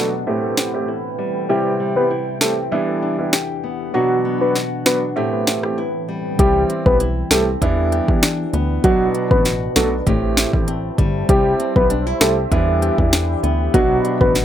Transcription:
Already playing: B2 F#3 B3 D4 F#4 B4 F#5, downlifter
0.27 A2 A3 C4 E4 G4 G5
0.57 C4, snare
0.74 A3 C4 E4 G4
0.88 E4
1.19 G3
1.49 C3 G3 C4 E4 G4
1.80 G3
1.96 G3 C4 E4 G4 B4
2.11 E4
2.41 G3 C4 E4 G4 A4, snare
2.71 E3 G3 B3 D4 E4 F#5
3.02 D4
3.18 G3 B3 D4 E4
3.33 G4, snare
3.64 B3
3.94 B2 F#3 B3 D4 F#4 B4
4.25 B3
4.41 F#3 B3 D4 F#4 B4
4.55 F#4, snare
4.86 F#3 B3 D4 F#4 B4, snare
5.16 A2 A3 C4 E4 G4
5.47 C4, snare
5.63 A3 C4 E4 G4, cross-stick
5.78 E4
6.09 G3
6.39 C2 G3 C4 E4 G4, kick, closed hi-hat
6.70 C4, closed hi-hat
6.86 B1 G3 C4 E4 G4 B4, kick
7.00 E4, closed hi-hat
7.31 C2 G3 C4 E4 G4 A4, snare, closed hi-hat
7.61 E2 E3 G3 B3 D4 E4 B4, kick, closed hi-hat
7.92 G4, closed hi-hat
8.08 E2 G3 B3 D4 E4, kick
8.23 D4, snare, closed hi-hat
8.53 D2 B3, closed hi-hat
8.84 B1 B2 F#3 B3 D4 F#4, kick, closed hi-hat
9.15 D4, closed hi-hat
9.31 A1 F#3 B3 D4 F#4 B4, kick
9.45 F#4, snare, closed hi-hat
9.76 B1 F#3 B3 D4 F#4 A4, snare, closed hi-hat
10.06 A1 A2 A3 C4 E4 G4 C5 E5, kick, closed hi-hat
10.37 E4, snare, closed hi-hat
10.53 A1 A3 C4 E4 G4, kick
10.68 C4, closed hi-hat
10.98 G1 G3, kick, closed hi-hat
11.29 C2 G3 C4 E4 G4, kick, closed hi-hat
11.60 C4, closed hi-hat
11.76 B1 G3 C4 E4 G4 B4, kick
11.90 D4, closed hi-hat
12.07 E4
12.20 C2 G3 C4 E4 G4 A4, snare, closed hi-hat
12.51 E2 E3 G3 B3 D4 E4 D5 B5, kick, closed hi-hat
12.82 G4, closed hi-hat
12.98 E2 G3 B3 D4 E4, kick
13.13 D4, snare, closed hi-hat
13.43 D2 B3, closed hi-hat
13.74 B1 B2 F#3 B3 D4 F#4, kick, closed hi-hat
14.05 D4, closed hi-hat
14.21 A1 F#3 B3 D4 F#4 B4, kick
14.35 F#4, snare, closed hi-hat

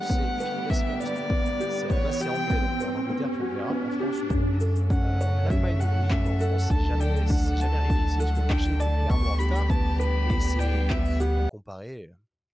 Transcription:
Already playing: D3 G3 B3 G4 F#5, riser
0.10 B3, kick, shaker
0.40 B4, shaker
0.70 B3 E5, kick, shaker
1.00 D5, shaker
1.16 shaker
1.30 B3, kick
1.46 shaker
1.60 G4, shaker
1.90 E3 B3 C#5 G5, kick, shaker
2.20 G4 G5, shaker
2.35 shaker
2.50 B3, kick, shaker
2.80 B4, shaker
3.10 B3
3.40 F#4
3.70 B3
4.00 G4
4.30 F#2 C#3 F#3 A3 C#4 A4, kick, shaker
4.60 A4, shaker
4.76 shaker
4.90 C#4 F#5, kick, shaker
5.21 C#5, shaker
5.50 C#4 E5, kick, shaker
5.80 F#5, shaker
6.10 C#4 E5, kick, clap
6.26 shaker
6.40 A4 F#5, shaker
6.70 D2 D3 A3 D4 A5, kick, shaker
7.00 D5 G5, shaker
7.16 shaker
7.30 D4 F#5, kick, shaker
7.60 F#5 A5, shaker
7.90 D4, kick, shaker
8.20 A4 F#5, shaker
8.35 shaker
8.50 D4 G5, kick, clap
8.65 shaker
8.80 D5 A5, shaker
9.10 D2 G3 B3 G4 C#6, kick, shaker
9.39 G4 B5, shaker
9.55 shaker
9.69 B3 A5, kick, shaker
9.99 B4 B5, shaker
10.30 B3, kick, shaker
10.59 D5 G5, shaker
10.89 B3 E5, kick, clap
11.05 shaker
11.20 G4 F#5, shaker

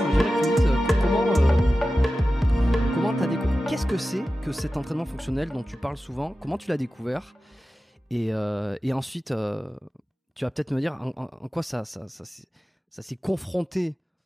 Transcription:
Already playing: G3 A#3 D4 F4 A#4
0.12 G1
0.20 A#3, cross-stick
0.43 closed hi-hat
0.57 kick, closed hi-hat
0.89 G3, kick, cross-stick, closed hi-hat
1.03 low woodblock
1.35 D2, closed hi-hat
1.49 low woodblock
1.57 C2 C3, kick
1.68 C4
1.81 D#4, low woodblock
1.96 C2
2.04 cross-stick
2.19 kick
2.42 kick
2.51 A#1
2.74 G1, cross-stick
3.20 G3
3.43 C2
3.66 low woodblock
3.80 C2
3.89 cross-stick
4.27 kick
4.58 kick, cross-stick
4.72 low woodblock
5.05 G1
5.19 low woodblock
5.28 G#1 G#3, kick
5.50 low woodblock
5.65 G#1 C5
5.73 G4, cross-stick
5.88 kick
6.11 kick
6.21 D#1
6.43 D#2 G#3, cross-stick
7.13 G#1
7.35 low woodblock
7.50 G#1
7.58 cross-stick
7.96 kick
8.05 D#1
8.28 kick, cross-stick
8.42 low woodblock
8.51 C2
8.73 D#2 D#3
8.88 low woodblock

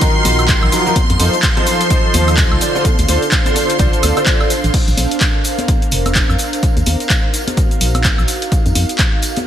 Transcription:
Already playing: F#3 D#4 A#4 F5 C6
0.01 D#3 D#4 F4 F#4 A#4, kick, closed hi-hat, tambourine, cabasa
0.25 A#1, open hi-hat, tambourine, high conga, cabasa
0.39 closed hi-hat, tambourine, cabasa, high woodblock
0.48 kick, clap, closed hi-hat, tambourine, cabasa
0.63 A#1, high woodblock
0.72 F3 D#4 F4 F#4 A#4, open hi-hat, tambourine, cabasa
0.86 F3 D#4 F4 F#4 A#4, tambourine, cabasa
0.96 kick, closed hi-hat, tambourine, high conga, cabasa
1.10 F2, closed hi-hat, tambourine
1.14 A4
1.20 F2 F3 D#4 F4 A4 C5, open hi-hat, tambourine, cabasa
1.33 closed hi-hat, tambourine, cabasa
1.43 kick, clap, closed hi-hat, tambourine, cabasa
1.57 F3 D#4 F4 A4 C5, closed hi-hat, high conga
1.66 F3 D#4 F4 A4 C5, open hi-hat, tambourine, cabasa
1.71 C5
1.81 closed hi-hat, tambourine, cabasa
1.90 F3 D#4 F4 A4 C5, kick, closed hi-hat, tambourine, cabasa
2.14 D#2, open hi-hat, tambourine, high conga, cabasa
2.27 closed hi-hat, tambourine, cabasa, high woodblock
2.37 kick, clap, closed hi-hat, tambourine, cabasa
2.52 C2, high woodblock
2.61 D3 D4 F4 A4 C5, open hi-hat, tambourine, cabasa
2.75 D3 D4 F4 A4 C5, tambourine, cabasa
2.85 kick, closed hi-hat, tambourine, high conga, cabasa
2.98 D2, closed hi-hat, tambourine, cabasa
3.08 D2 D3 D4 F4 A4 C5, open hi-hat, tambourine, cabasa
3.22 closed hi-hat, tambourine, cabasa
3.32 kick, clap, closed hi-hat, tambourine, cabasa
3.45 D3 D4 F4 A4 C5, closed hi-hat, high conga, cabasa
3.56 D3 D4 F4 A4 C5, open hi-hat, tambourine, cabasa
3.69 closed hi-hat, tambourine, cabasa
3.79 C2 D3 D4 F4 A4 C5, kick, closed hi-hat, tambourine, cabasa
3.93 closed hi-hat, tambourine, cabasa
4.03 D2, open hi-hat, tambourine, high conga, cabasa, high woodblock
4.17 D3 D4 F4 A4 C5, closed hi-hat, tambourine, cabasa, high woodblock
4.26 D3 D4 F4 A4 C5, kick, clap, closed hi-hat, tambourine, cabasa
4.40 D3 D4 F4 A4 C5, tambourine, high woodblock
4.50 open hi-hat, tambourine, cabasa
4.64 A1, closed hi-hat, tambourine, cabasa
4.74 kick, closed hi-hat, crash, tambourine, cabasa
4.81 A#4
4.88 A#1, closed hi-hat, tambourine, cabasa
4.97 A#1, open hi-hat, tambourine, high conga, cabasa
5.11 closed hi-hat, tambourine, cabasa
5.21 kick, clap, closed hi-hat, tambourine, cabasa
5.44 open hi-hat, tambourine, cabasa
5.58 closed hi-hat, tambourine, high conga, cabasa
5.68 kick, closed hi-hat, tambourine, cabasa
5.82 closed hi-hat, cabasa
5.91 F1, open hi-hat, tambourine, cabasa
6.06 closed hi-hat, tambourine, high conga, cabasa, high woodblock
6.15 kick, clap, closed hi-hat, tambourine, cabasa
6.29 F2, cabasa, high woodblock
6.38 open hi-hat, tambourine, cabasa
6.53 closed hi-hat, tambourine, cabasa
6.63 D#4, kick, closed hi-hat, tambourine, cabasa
6.77 D#2, closed hi-hat, tambourine, cabasa
6.86 D#2, open hi-hat, tambourine, high conga, cabasa
7.00 closed hi-hat, tambourine, cabasa
7.07 F#4, kick, clap, closed hi-hat, tambourine, cabasa
7.34 open hi-hat, tambourine, cabasa
7.47 closed hi-hat, tambourine, high conga, cabasa
7.57 kick, closed hi-hat, tambourine, cabasa
7.71 closed hi-hat, cabasa
7.81 A#1, open hi-hat, tambourine, cabasa
7.94 closed hi-hat, tambourine, high conga, cabasa, high woodblock
8.04 kick, clap, closed hi-hat, tambourine, cabasa
8.18 A#1, cabasa, high woodblock
8.28 open hi-hat, tambourine, cabasa
8.42 closed hi-hat, tambourine, cabasa
8.52 kick, closed hi-hat, tambourine, cabasa
8.66 F2, closed hi-hat, tambourine, cabasa
8.75 F2, open hi-hat, tambourine, high conga, cabasa
8.89 closed hi-hat, tambourine, cabasa
8.98 A4, kick, clap, closed hi-hat, tambourine, cabasa
9.22 open hi-hat, tambourine, cabasa
9.27 C5
9.36 closed hi-hat, tambourine, high conga, cabasa

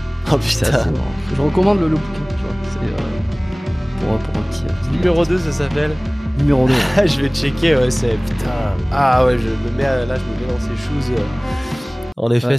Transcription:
Already playing: E1 A3 E4 F#4 E5
0.27 A1, snare, ride, tabla na
0.44 A3 E4 F#4 C5
0.61 kick, ride
0.81 kick
0.94 E1 G3 D5, kick, ride
1.25 G3 E4
1.29 F#4 D5, ride
1.49 snare
1.62 snare, ride, tabla na
1.83 G3
1.96 snare, ride
2.16 ride
2.30 G3, kick, ride
2.50 ride
2.64 ride
2.81 F#3 E4, snare
2.86 F#4 D5
2.98 A3, snare, ride, tabla na
3.18 kick, tabla ge
3.32 F#3, kick, ride
3.52 snare
3.66 E1, kick, ride
3.88 G3
3.98 B3 E4, ride
4.03 F#4 E5
4.21 ride
4.34 snare, ride, tabla na
4.54 ride
4.69 ride, tabla ge
4.90 G3, snare
5.03 F#1, kick, ride
5.37 E1 F#3, ride
5.71 snare, ride, tabla na
5.93 A3
6.05 kick, ride
6.26 kick
6.39 F#1 A3, kick, ride
6.72 A3 E4, ride
6.77 F#4 C5
6.94 snare
7.08 snare, ride, tabla na
7.27 A3
7.43 snare, ride
7.62 snare, ride
7.77 A3, snare, ride
7.96 snare, ride
8.11 snare, ride
8.28 A3 E4, snare, ride
8.36 A4
8.43 B3, snare, ride, tabla na
8.65 kick, tabla ge
8.79 F#3, kick, ride
8.99 snare
9.13 F#1, kick, ride
9.33 A3
9.44 A3 E4, ride
9.49 F#4 E5
9.68 ride
9.81 snare, ride, tabla na
10.02 ride
10.16 ride, tabla ge
10.35 A3, snare
10.49 G1, kick, ride
10.83 F#1 B3, ride
11.17 snare, ride, tabla na
11.37 A3 C4 E4 F#4 C5
11.51 kick, ride
11.71 snare, ride
11.83 E1 G3 E4 F#4 D5, ride
11.87 F#4

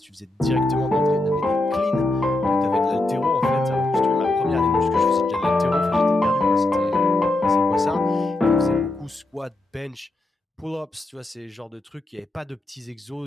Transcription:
0.40 C2 C3
0.56 A5
0.72 G4 G5
0.91 G1 G2 A4 A5
1.32 B5
1.42 G3 C4 E4 C5 G5 C6
1.72 D5 D6
1.93 C2 C3
2.22 C5 C6
2.42 G2 B4 G5 B5
2.72 A4 F5 A5
2.92 G3 B3 F4
3.22 B4 B5
3.42 C3 C5 G5 C6
3.72 G4 G5
3.94 G3 C4 E4 A4 A5
4.24 G4 G5
4.44 E2
4.58 B5
4.74 A4 A5
4.94 G3 C4 E4 B4 B5
5.34 C6
5.42 F2 D5 A5 D6
5.72 E5 E6
5.92 F3 A3 D4 D5 A5 D6
6.22 C5 C6
6.41 G2 B4 B5
6.72 C5 C6
6.93 F3 G3 D4 B4 B5
7.22 C5 C6
7.42 G2 B4 G5 B5
7.73 A4 A5
7.86 A#5
7.93 F3 G3 D4 B4 G5 B5
8.41 C2 G2 E3 G3 C4 E4 E6

